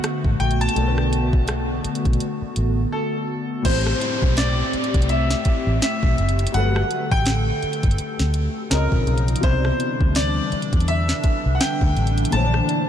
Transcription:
Already playing: D3 A3 B3 D4 F#4 B4
0.04 cross-stick, closed hi-hat
0.25 A1, kick
0.40 A#1 G5, closed hi-hat
0.51 closed hi-hat
0.61 A5, closed hi-hat
0.69 closed hi-hat
0.73 B1 B2 A3, closed hi-hat
0.78 D4 A#4
0.87 B4
0.98 cross-stick
1.13 closed hi-hat
1.33 kick
1.48 cross-stick, closed hi-hat
1.84 muted fingered electric bass stroke, closed hi-hat
1.95 closed hi-hat
2.05 B1, kick, closed hi-hat
2.13 closed hi-hat
2.20 closed hi-hat
2.42 muted fingered electric bass stroke
2.56 A1, closed hi-hat
2.92 A4
3.62 A1 A2 G3 A3 C4 G4 C5, kick, closed hi-hat, crash, downlifter
3.67 C4 C5
3.87 cross-stick
4.01 closed hi-hat
4.22 B1, kick
4.37 D5, snare, closed hi-hat
4.73 muted fingered electric bass stroke, closed hi-hat
4.84 closed hi-hat
4.94 C2, kick, closed hi-hat
5.02 closed hi-hat
5.09 E5, closed hi-hat
5.30 snare
5.45 muted fingered electric bass stroke, kick, closed hi-hat
5.67 A1
5.82 E5, snare, closed hi-hat
6.03 B1, kick
6.18 F#1, closed hi-hat
6.29 closed hi-hat
6.39 closed hi-hat
6.47 closed hi-hat
6.51 G1 D3 F#3 G3 A4 F#5, closed hi-hat
6.57 A4 B4
6.76 cross-stick
6.91 closed hi-hat
7.11 A1 G5, kick
7.26 snare, closed hi-hat
7.63 muted fingered electric bass stroke, closed hi-hat
7.73 closed hi-hat
7.83 G1, kick, closed hi-hat
7.91 closed hi-hat
7.98 muted fingered electric bass stroke, closed hi-hat
8.19 D2, snare
8.34 closed hi-hat
8.70 C#2 C#3 F3 C4 D#4 F4 A#4 D#5, snare, closed hi-hat
8.92 A#1, kick
9.07 B1, closed hi-hat
9.18 closed hi-hat
9.28 closed hi-hat
9.36 closed hi-hat
9.40 C2 B2 C3 D3 E3 G3 D4 C5, kick, closed hi-hat
9.45 E4 D5
9.65 cross-stick
9.80 closed hi-hat
10.01 D2, kick
10.15 D5, snare, closed hi-hat
10.52 muted fingered electric bass stroke, closed hi-hat
10.62 closed hi-hat
10.73 E2, kick, closed hi-hat
10.80 closed hi-hat
10.88 E5, closed hi-hat
11.09 snare
11.24 muted fingered electric bass stroke, kick, closed hi-hat
11.46 C2
11.55 F#5
11.61 G5, snare, closed hi-hat
11.81 D2, kick
11.97 A1, closed hi-hat
12.07 closed hi-hat
12.18 closed hi-hat
12.25 closed hi-hat
12.30 A#1 A#2 E3 A3 A5, closed hi-hat
12.36 C5 C#5
12.44 D5
12.54 cross-stick
12.69 closed hi-hat

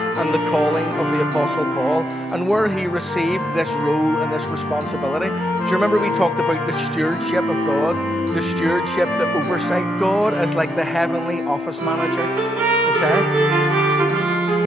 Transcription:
Already playing: A2 F3 A3 A4
0.15 A#2 F3 D4 A#4, tambourine
0.53 G4
0.74 tambourine
0.92 D3 F3 D4 F4, tambourine
1.13 tambourine
1.32 C3 E3 C4 F4, tambourine
1.71 E3 C4 E4
1.90 tambourine
2.10 tambourine
2.30 tambourine
2.49 G2 D3 A#3 D4, tambourine
2.56 E4
2.63 D4
2.88 D3 A#3 G4
3.07 A#4
3.26 A2 C5, tambourine
3.65 A#2 D3 A#3 A#4, tambourine
4.03 D3 A#3 A#4
4.24 F4
4.43 G2 G4, tambourine
4.72 F4
4.81 F2 F3 A3 F4, tambourine
5.19 F3 A3 A4
5.39 A#4
5.57 A2 F3 A3 C5, tambourine
5.78 E3
5.96 A#2 D3 A#3 A#4, tambourine
6.35 D3 A#3 A#4
6.54 F4
6.73 G4, tambourine
7.03 F4
7.11 A2 E3 C4 E4, tambourine
7.50 G4
7.70 A4
7.89 G2 E3 C4 C5, tambourine
8.27 F2 F3 C4 A4, tambourine
8.66 A#4
8.86 C5
9.05 A2 D5, tambourine
9.43 A#2 F3 D4 G4, tambourine
9.63 F4
10.01 E4
10.21 D3 F3 D4, tambourine
10.59 C3 E3 C4 D4, tambourine
10.99 E3 C4
11.39 tambourine
11.77 C3 G3 E4, tambourine
11.98 F4
12.16 G3 G4
12.36 A4, tambourine
12.56 A#4
12.75 tambourine
12.94 D3 F3 A4, tambourine
13.13 G4
13.32 F3 A4
13.51 F4, tambourine
13.70 G4
13.90 tambourine
13.99 F4
14.09 F3 G#3 F4, tambourine
14.47 G#3 G#4

